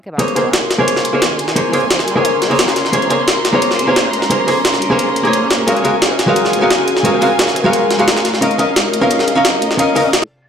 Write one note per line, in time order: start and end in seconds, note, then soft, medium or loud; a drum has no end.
0.18 0.33 A#3 medium
0.18 8.38 C#4 medium
0.18 0.34 G#4 medium
0.18 5.64 A#4 medium
0.18 0.34 C5 medium
0.18 0.34 C#5 medium
0.18 2.91 G#5 medium
0.18 5.64 C6 medium
0.18 closed hi-hat medium
0.28 closed hi-hat soft
0.35 0.46 A#3 medium
0.35 0.46 G#4 medium
0.35 0.46 C5 medium
0.35 0.47 C#5 medium
0.35 closed hi-hat medium
0.53 snare loud
0.53 closed hi-hat medium
0.71 snare medium
0.71 closed hi-hat medium
0.78 1.11 A#3 medium
0.78 1.11 G#4 medium
0.78 1.12 C5 medium
0.78 1.12 C#5 loud
0.88 closed hi-hat medium
0.96 snare soft
1.05 closed hi-hat medium
1.13 1.23 A#3 medium
1.13 1.23 G#4 medium
1.13 1.23 C5 medium
1.13 1.24 C#5 loud
1.22 snare loud
1.22 closed hi-hat medium
1.39 closed hi-hat medium
1.48 snare soft
1.56 1.71 A#3 medium
1.56 1.71 G#4 medium
1.56 1.71 C5 medium
1.56 1.72 C#5 medium
1.56 closed hi-hat medium
1.73 1.83 A#3 medium
1.73 1.83 G#4 medium
1.73 1.84 C5 medium
1.73 1.84 C#5 medium
1.73 closed hi-hat medium
1.73 open hi-hat medium
1.91 snare loud
1.91 closed hi-hat medium
1.99 snare soft
2.08 closed hi-hat medium
2.16 2.48 A#3 medium
2.16 2.49 G#4 medium
2.16 2.49 C5 medium
2.16 2.49 C#5 loud
2.25 closed hi-hat medium
2.42 snare soft
2.42 closed hi-hat medium
2.50 2.60 A#3 medium
2.50 2.60 G#4 medium
2.50 2.60 C5 medium
2.50 2.61 C#5 loud
2.50 closed hi-hat soft
2.59 snare loud
2.59 closed hi-hat medium
2.68 snare medium
2.76 snare soft
2.76 closed hi-hat medium
2.85 snare soft
2.93 3.08 A#3 medium
2.93 3.08 G#4 medium
2.93 3.08 C5 medium
2.93 3.09 C#5 medium
2.93 5.65 A#5 medium
2.93 closed hi-hat medium
3.02 closed hi-hat soft
3.10 3.20 A#3 medium
3.10 3.20 G#4 medium
3.10 3.21 C5 medium
3.10 3.21 C#5 medium
3.10 closed hi-hat medium
3.28 snare loud
3.28 closed hi-hat medium
3.45 snare medium
3.45 closed hi-hat medium
3.53 3.85 A#3 medium
3.53 3.86 G#4 medium
3.53 3.86 C5 medium
3.53 3.86 C#5 loud
3.62 closed hi-hat medium
3.71 snare soft
3.79 closed hi-hat medium
3.87 3.97 A#3 medium
3.87 3.97 G#4 medium
3.87 3.98 C5 medium
3.87 3.98 C#5 loud
3.96 snare loud
3.96 closed hi-hat medium
4.13 closed hi-hat medium
4.22 snare soft
4.30 4.45 A#3 medium
4.30 4.45 G#4 medium
4.30 4.45 C5 medium
4.30 4.46 C#5 medium
4.30 closed hi-hat medium
4.47 4.57 A#3 medium
4.47 4.57 G#4 medium
4.47 4.58 C5 medium
4.47 4.58 C#5 medium
4.47 closed hi-hat medium
4.47 open hi-hat medium
4.65 snare loud
4.65 closed hi-hat medium
4.74 snare soft
4.82 closed hi-hat medium
4.90 5.22 A#3 medium
4.90 5.23 G#4 medium
4.90 5.23 C5 medium
4.90 5.24 C#5 loud
4.99 closed hi-hat medium
5.16 closed hi-hat medium
5.23 5.65 A#3 medium
5.23 5.65 G#4 medium
5.23 5.66 C5 medium
5.23 5.67 C#5 loud
5.23 closed hi-hat soft
5.33 closed hi-hat medium
5.50 snare medium
5.50 closed hi-hat medium
5.67 5.82 G#3 medium
5.67 5.82 F#4 medium
5.67 8.39 F#4 medium
5.67 5.82 A#4 medium
5.67 10.24 A#4 medium
5.67 5.83 C#5 medium
5.67 10.24 F5 medium
5.67 5.83 F5 medium
5.67 8.39 G#5 medium
5.67 closed hi-hat medium
5.76 closed hi-hat soft
5.84 5.94 G#3 medium
5.84 5.94 F#4 medium
5.84 5.95 A#4 medium
5.84 5.95 C#5 medium
5.84 5.95 F5 medium
5.84 closed hi-hat medium
6.02 snare loud
6.02 closed hi-hat medium
6.19 snare medium
6.19 closed hi-hat medium
6.27 6.60 G#3 medium
6.27 6.60 F#4 medium
6.27 6.60 A#4 medium
6.27 6.60 C#5 medium
6.27 6.61 F5 loud
6.36 closed hi-hat medium
6.45 snare soft
6.53 closed hi-hat medium
6.61 6.71 G#3 medium
6.61 6.71 F#4 medium
6.61 6.72 A#4 medium
6.61 6.72 C#5 medium
6.61 6.72 F5 loud
6.70 snare loud
6.70 closed hi-hat medium
6.88 closed hi-hat medium
6.97 snare soft
7.04 7.19 G#3 medium
7.04 7.19 F#4 medium
7.04 7.20 A#4 medium
7.04 7.20 C#5 medium
7.04 7.20 F5 medium
7.04 closed hi-hat medium
7.21 7.31 G#3 medium
7.21 7.32 F#4 medium
7.21 7.32 A#4 medium
7.21 7.32 C#5 medium
7.21 7.32 F5 medium
7.21 closed hi-hat medium
7.21 open hi-hat medium
7.39 snare loud
7.39 closed hi-hat medium
7.48 snare soft
7.56 closed hi-hat medium
7.64 7.97 G#3 medium
7.64 7.97 F#4 medium
7.64 7.97 A#4 medium
7.64 7.97 C#5 medium
7.64 7.98 F5 loud
7.73 closed hi-hat medium
7.91 snare soft
7.91 closed hi-hat medium
7.98 8.08 G#3 medium
7.98 8.09 F#4 medium
7.98 8.09 A#4 medium
7.98 8.09 C#5 medium
7.98 8.09 F5 loud
7.98 closed hi-hat soft
8.08 snare loud
8.08 closed hi-hat medium
8.17 snare medium
8.25 snare soft
8.25 closed hi-hat medium
8.34 snare soft
8.41 8.56 C#4 medium
8.41 10.24 C#4 medium
8.41 8.57 A#4 medium
8.41 10.24 D#5 medium
8.41 8.57 D#5 medium
8.41 8.57 F5 medium
8.41 closed hi-hat medium
8.51 closed hi-hat soft
8.58 8.69 C#4 medium
8.58 8.69 A#4 medium
8.58 8.69 D#5 medium
8.58 8.69 F5 medium
8.58 closed hi-hat medium
8.76 snare loud
8.76 closed hi-hat medium
8.93 closed hi-hat medium
9.01 9.34 C#4 medium
9.01 9.34 A#4 medium
9.01 9.35 D#5 medium
9.01 9.35 F5 loud
9.11 closed hi-hat medium
9.19 snare soft
9.28 closed hi-hat medium
9.35 9.46 C#4 medium
9.35 9.46 A#4 medium
9.35 9.46 D#5 medium
9.35 9.46 F5 loud
9.45 snare loud
9.45 closed hi-hat medium
9.62 closed hi-hat medium
9.71 snare soft
9.78 9.93 C#4 medium
9.78 9.94 A#4 medium
9.78 9.94 D#5 medium
9.78 9.94 F5 medium
9.78 closed hi-hat medium
9.95 10.06 C#4 medium
9.95 10.06 A#4 medium
9.95 10.06 D#5 medium
9.95 10.07 F5 medium
9.95 closed hi-hat medium
9.95 open hi-hat medium
10.13 snare loud
10.13 closed hi-hat medium